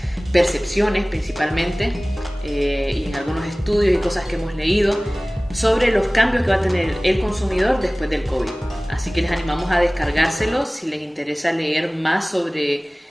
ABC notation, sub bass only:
X:1
M:4/4
L:1/16
Q:"Swing 16ths" 1/4=135
K:Fdor
V:1 name="Sub bass" clef=bass
F,,,2 C,, F,,,3 F,,,6 z E,,,3 | F,,,2 C,, F,,,3 F,,,6 z4 | =E,,,2 =B,,, E,,,3 E,,,6 z D,,,3 | =E,,,2 =B,,, E,,,3 E,,,2 D,,, =E,,4 E,,,3 |
F,,,2 C,, F,,,3 F,,,6 z E,,,3 | F,,,2 C,, F,,,3 F,,,6 z4 |]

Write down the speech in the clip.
percepciones principalmente eh, y en algunos estudios y cosas que hemos leído sobre los cambios que va a tener el consumidor después del COVID. Así que les animamos a descargárselo si les interesa leer más sobre